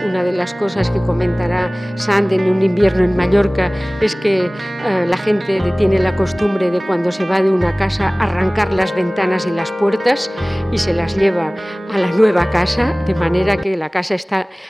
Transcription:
Already playing: C3 D#3 A#3 D4 C5
0.00 D4
0.40 A#3
0.76 A#2 A#3
0.80 A#1 D4 G#4
0.85 C5
1.20 G#3
1.58 D4, muted fingered electric bass stroke
2.00 G#3
2.38 D4
2.80 A#1 G#3
3.15 C3 C4
3.19 C2 C3 D#3 A#4
3.23 D5
3.60 G#3
3.81 A#3
4.01 D4, muted fingered electric bass stroke
4.40 G#3
4.59 A#3
4.79 D4
5.19 G#3
5.40 A#3
5.56 F3 C4
5.60 F1 G#3 G4 D#5
6.00 D#4
6.39 G4, muted fingered electric bass stroke
6.80 D#4
7.20 G4
7.61 G1 D#4
7.99 F1 F3 G3 G#3 D#4 G4
8.40 G#3 G#4
8.60 A#4
8.81 D#4 C5, muted fingered electric bass stroke
9.20 G#3 C5
9.59 G4 A#4
10.00 D#4
10.37 F1 F3 G#3 G4
10.42 D#4 G#4
10.78 G#3
11.18 D#4, muted fingered electric bass stroke
11.58 G#3
11.97 G4
12.02 A#4
12.23 C5
12.38 D2 D#4
12.42 D5
12.77 D#2 D#3 F3 G3 D4 F4
12.82 C5
13.16 G3
13.21 A#4
13.40 G4
13.58 C4

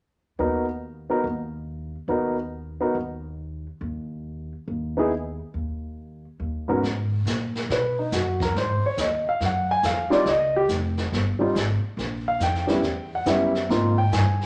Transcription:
0.39 D#2 B3 D#4 F#4 A#4
1.10 B3 D#4 F#4 A#4
1.24 D#2
2.08 D#2 B3 D#4 F#4 A#4
2.81 B3 D#4 F#4 A#4
2.95 D#2
3.81 D#2
4.68 D#2
4.97 B3 D#4 E4 G#4
5.54 D#2
6.40 D#2
6.68 G#2 B3 C#4 F#4 A#4
6.83 G#2, brush sweep, kick, snare
7.26 A#2, kick, snare, hi-hat pedal
7.55 snare
7.69 B2 B4, brush sweep, kick, snare
7.99 D#4
8.12 F#2 F#4, kick, snare, hi-hat pedal
8.40 A#4, kick, snare
8.55 G#2 C5, brush sweep, kick, snare
8.83 C#5, muted upright bass stroke
8.97 D#2 D#5, kick, snare, hi-hat pedal
9.26 F5, muted upright bass stroke
9.40 F#2, brush sweep, kick, snare
9.46 F#5
9.71 G#5
9.83 F2 F5, kick, snare, hi-hat pedal
10.10 G3 C4 D#4 F4 D5, muted upright bass stroke, snare
10.26 C#2 D#5, brush sweep, kick, snare
10.56 G4
10.69 F1, kick, snare, hi-hat pedal
10.97 snare
11.12 G1, brush sweep, kick, snare
11.39 G3 C4 D#4 F4, muted upright bass stroke
11.55 G#1, kick, snare, hi-hat pedal
11.81 muted upright bass stroke
11.97 A#1, brush sweep, kick, snare
12.28 F5
12.40 F2 G5, kick, snare, hi-hat pedal
12.55 snare
12.67 G3 B3 C#4 E4, snare
12.82 E2, brush sweep, kick, snare
13.15 F#5
13.26 F#2 G3 B3 C#4 E4 E5, kick, snare, hi-hat pedal
13.55 snare
13.69 G#2 A#3 C4 D#4 F4, brush sweep, kick, snare
13.98 G5
14.12 G2 G#5, kick, snare, hi-hat pedal
14.41 snare

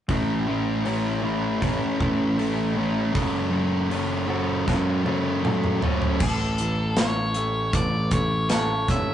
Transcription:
0.09 A1 A2 A3 C#4 E4 A4, kick, open hi-hat
0.47 A3 C#4 E4 A4
0.85 A3 C#4 E4 A4, open hi-hat
1.23 A3 C#4 E4 A4
1.62 A1 A3 C#4 E4 A4, kick, open hi-hat
2.00 A1 E3 A3 C#4 E4 A4, kick
2.38 A3 C#4 E4 A4, open hi-hat
2.76 A3 C#4 E4 A4
3.13 F#1 F#2 F#3 C#4 F#4 A4, kick, open hi-hat
3.51 F#3 C#4 F#4 A4
3.90 F#3 C#4 F#4 A4, open hi-hat
4.27 F#3 C#4 F#4 A4
4.66 F#2 F#3 C#4 F#4 A4, kick, snare
5.04 F#3 C#4 F#4 A4, high tom
5.43 F#3 A3 C#4 F#4 A4, mid tom
5.64 mid tom
5.82 F#3 C#4 F#4 A4, floor tom
6.02 floor tom
6.20 A1 A2 A4, kick, crash
6.58 E3, closed hi-hat
6.97 E3 C#5, snare, closed hi-hat
7.34 A3, closed hi-hat
7.73 A1 E3 D5, kick, closed hi-hat
8.11 A1 A3 C#5, kick, closed hi-hat
8.50 A4 C#5, snare, closed hi-hat
8.88 G#1 C#4 E5, kick, snare, closed hi-hat

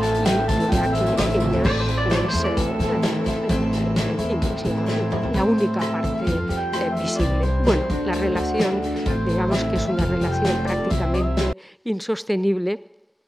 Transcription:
Already playing: A1 A2 E3 A3 C4 E4 A4 C5 E5 A5 E6
0.00 A3 C4 E4 A5, snare, closed hi-hat
0.14 A3 C4 E4 A4, closed hi-hat
0.23 A2 E3 A3 C4 E4 G5, snare, closed hi-hat, tambourine
0.46 A3 C4 E4 A5, kick, closed hi-hat, tambourine
0.50 E4 A4
0.60 A3 C4 E4 A4, closed hi-hat
0.69 A1 E3 A3 C4 E4 G5, kick, closed hi-hat, tambourine
0.83 A3 C4 E4 A4, closed hi-hat, tambourine
0.93 A2 E3 A3 C4 E4 A4 E5, closed hi-hat, tambourine
1.06 A3 C4 E4 A4, closed hi-hat, tambourine
1.17 A1 A2 E3 A3 C4 E4 A4 E5, snare, closed hi-hat, tambourine
1.30 closed hi-hat
1.40 A3 C4 E4 A4, high tom, tambourine
1.51 A3 C4 E4 A4, floor tom, tambourine
1.64 A1 A2 E3 A3 C4 E4 A4 C5 D5 E5 A5 E6, kick, crash
1.80 C5
1.86 E3 A3 C4 E4 A4, closed hi-hat
1.98 D5
2.10 A2 E3 A3 C4 E4 A4 D5, snare, closed hi-hat
2.28 C5
2.33 E2 A3 C4 E4 A4, closed hi-hat
2.44 A3 C4 E4 A4 D5
2.57 C4 A4, kick, closed hi-hat
2.79 A2 E3 A3 C4 E4 A4, snare, closed hi-hat
2.90 A3 C4 E4 A4
3.02 A2 E3 A3 C4 E4 A4, snare, closed hi-hat
3.25 A3 C4 E4 A4, kick, snare, closed hi-hat
3.36 A3 C4 E4 A4
3.49 A1 A2 E3 A3 C4 E4 A4, kick, closed hi-hat
3.72 E3 A3 C4 E4 A4, snare, closed hi-hat
3.96 A2 E3 A3 C4 E4 A4, snare, closed hi-hat
4.18 E2 A3 C4 E4 A4, closed hi-hat
4.30 A3 C4 E4 A4
4.42 C4, kick, closed hi-hat
4.64 A2 E3 A3 C4 E4 A4, closed hi-hat
4.75 A3 C4 E4 A4
4.86 A2 E3 A3 C4 E4 A4, snare
5.10 A3 C4 E4 A4, mid tom
5.22 A3 C4 E4 A4, floor tom
5.33 A2 E3 A3 C4 E4 A4 C5, kick, closed hi-hat
5.57 A3 C4 E4 A4, closed hi-hat
5.79 A2 E3 A3 C4 E4 A4 E5, cross-stick, closed hi-hat
6.03 E3, kick, closed hi-hat
6.14 A3 C4 E4 A4 F5
6.25 F2 F3 G3 C4 F4 A4, kick, closed hi-hat
6.37 C4 F4 A4
6.48 F2 G3 C4 F4 G4 A4, closed hi-hat
6.59 G5
6.72 F3 G3 A3 C4 F4 A4, cross-stick, closed hi-hat
6.93 F3 G3 C4 E5, closed hi-hat
6.98 F4 A4
7.07 C4 F4 A4
7.18 C2 C3 E3 G3 C4 E4 C5 D5, kick, closed hi-hat
7.42 G3 C4 E4 C5, closed hi-hat
7.64 C3 E3 G3 C4 E4 C5, snare, closed hi-hat
7.90 D2 D3 A3 D4 F#4 A4, kick, closed hi-hat
8.13 A3, closed hi-hat
8.23 D4 F#4 A4
8.34 D2 A3 D4 F#4 A4, closed hi-hat
8.58 D3 A3 D4 F#4 A4, snare, closed hi-hat
8.82 D3 A3 D4 F#4 A4, closed hi-hat
8.95 D4 F#4 A4, snare
9.05 A1 A2 E3 A3 C4 E4 F4 A4 C5, kick, closed hi-hat
9.28 A3 C4 E4 A4, closed hi-hat
9.51 A2 E3 A3 C4 E4 A4 E5, snare, closed hi-hat
9.76 E3, kick, closed hi-hat
9.85 A3 C4 E4 A4 F5
9.97 F1 F3 G3 C4 F4 A4, kick, closed hi-hat
10.08 C4 F4 A4
10.20 F1 G3 C4 F4 G4 A4, closed hi-hat
10.33 G5
10.44 F3 G3 A3 C4 F4 A4, snare, closed hi-hat
10.66 F3 G3 C4 F4 A4 D5, closed hi-hat
10.78 C4 F4 A4
10.90 C2 C3 E3 G3 C4 E4 C5 E5, kick, closed hi-hat
11.14 G3 C4 E4 C5 E5, closed hi-hat
11.36 C3 E3 G3 C4 E4 C5, snare, closed hi-hat

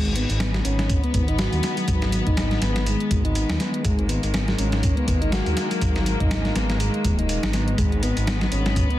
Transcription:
Already playing: G#1 D#3 G#3 B3
0.05 closed hi-hat
0.16 B3, closed hi-hat
0.30 G#1, closed hi-hat
0.40 B3, snare, closed hi-hat
0.54 F#3, snare, closed hi-hat
0.65 G#1 C#4, closed hi-hat
0.79 snare, closed hi-hat
0.89 kick, closed hi-hat
1.04 B3, closed hi-hat
1.14 G#1 B3, kick, closed hi-hat
1.28 D#4, closed hi-hat
1.39 F#4, snare, closed hi-hat
1.53 D#2, closed hi-hat
1.63 snare, closed hi-hat
1.77 F#3, closed hi-hat
1.88 G#1, kick, closed hi-hat
2.02 snare, closed hi-hat
2.12 closed hi-hat
2.27 G#1 D#4, kick, closed hi-hat
2.37 snare, closed hi-hat
2.51 snare, closed hi-hat
2.62 G#1 B3, snare, closed hi-hat
2.76 snare, closed hi-hat
2.86 G#3, closed hi-hat
3.00 closed hi-hat
3.11 G#1, kick, closed hi-hat
3.25 D#4, closed hi-hat
3.35 closed hi-hat
3.49 D#2, snare, closed hi-hat
3.60 B3, snare, closed hi-hat
3.74 closed hi-hat
3.85 G#1 G#3 A#3, kick, closed hi-hat
3.99 closed hi-hat
4.09 B3, closed hi-hat
4.23 G#1, closed hi-hat
4.34 B3, snare, closed hi-hat
4.48 F#3, snare, closed hi-hat
4.58 G#1 C#4, closed hi-hat
4.72 snare, closed hi-hat
4.83 kick, closed hi-hat
4.97 B3, closed hi-hat
5.08 G#1 B3, kick, closed hi-hat
5.22 D#4, closed hi-hat
5.32 F#4, snare, closed hi-hat
5.46 D#2, closed hi-hat
5.57 snare, closed hi-hat
5.71 F#3, closed hi-hat
5.82 G#1, kick, closed hi-hat
5.96 snare, closed hi-hat
6.06 closed hi-hat
6.20 G#1 D#4, kick, closed hi-hat
6.31 snare, closed hi-hat
6.45 snare, closed hi-hat
6.55 G#1 B3, snare, closed hi-hat
6.70 snare, closed hi-hat
6.80 G#3, closed hi-hat
6.94 closed hi-hat
7.05 D#1, kick, closed hi-hat
7.19 D#4, closed hi-hat
7.29 closed hi-hat
7.43 G#1, snare, closed hi-hat
7.53 B3, snare, closed hi-hat
7.68 closed hi-hat
7.78 G#1 G#3 B3, kick, closed hi-hat
7.92 closed hi-hat
8.03 B3, closed hi-hat
8.17 G#1, closed hi-hat
8.27 B3, snare, closed hi-hat
8.41 F#3, snare, closed hi-hat
8.52 G#1 C#4, closed hi-hat
8.66 snare, closed hi-hat
8.76 kick, closed hi-hat
8.90 B3, closed hi-hat

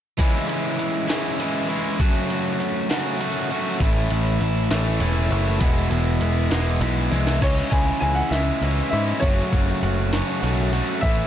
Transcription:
0.18 C#3 E3 G#3 C#4 E4, kick, closed hi-hat
0.48 G#3 C#4 E4, closed hi-hat
0.79 closed hi-hat
1.08 C#3 E3 G#3 C#4 E4, snare, closed hi-hat
1.40 E3 G#3 C#4 E4, closed hi-hat
1.68 G#3 C#4 E4, closed hi-hat
1.99 F#2 C#3 F#3 A3 C#4 F#4, kick, closed hi-hat
2.30 F#3 A3 C#4 F#4, closed hi-hat
2.60 closed hi-hat
2.89 F#2 C#3 F#3 A3 C#4 F#4, snare, closed hi-hat
3.19 F#3 A3 C#4 F#4, closed hi-hat
3.50 F#3 A3 C#4 F#4, closed hi-hat
3.80 A1 A2 E3 A3 C#4 E4, kick, closed hi-hat
4.10 A1 A3 C#4 E4, closed hi-hat
4.40 A1, closed hi-hat
4.70 A1 A2 E3 A3 C#4 E4, snare, closed hi-hat
5.00 E1 E3 A3 C#4 E4, closed hi-hat
5.31 F#1 A3 C#4 E4, closed hi-hat
5.60 E1 E2 B2 E3 G#3 B3 E4, kick, closed hi-hat
5.89 E1 E3 G#3 B3 E4, closed hi-hat
6.20 E1, closed hi-hat
6.51 E1 E2 B2 E3 G#3 B3 E4, snare, closed hi-hat
6.81 B1 E3 G#3 B3 E4, closed hi-hat
7.11 C2 E3 G#3 B3 E4, closed hi-hat, high tom
7.27 snare
7.42 C#2 C#3 E3 G#3 C#4 E4 C#5, kick, closed hi-hat, crash
7.70 C#2 G#3 C#4 E4 G#5, kick, closed hi-hat
8.00 C#2 G#5, closed hi-hat
8.15 F#5
8.30 C#2 E3 G#3 C#4 E4 E5, snare, closed hi-hat
8.34 C#3
8.61 C#2 E3 G#3 C#4 E4, closed hi-hat
8.89 G#2 E4 E5, closed hi-hat
8.94 G#3 C#4
9.20 F#1 F#2 C#3 F#3 A3 C#4 C#5, kick, closed hi-hat
9.25 F#4
9.53 F#1 F#3 A3 C#4 F#4, kick, closed hi-hat
9.83 F#1, closed hi-hat
10.13 F#2 C#3 F#3 A3 C#4 F#4, snare, closed hi-hat
10.42 B1 F#3 A3 C#4 F#4, closed hi-hat
10.73 F#3 A3 C#4 F#4, closed hi-hat
11.01 A1 A2 E3 A3 C#4 E5, kick, closed hi-hat
11.05 E4

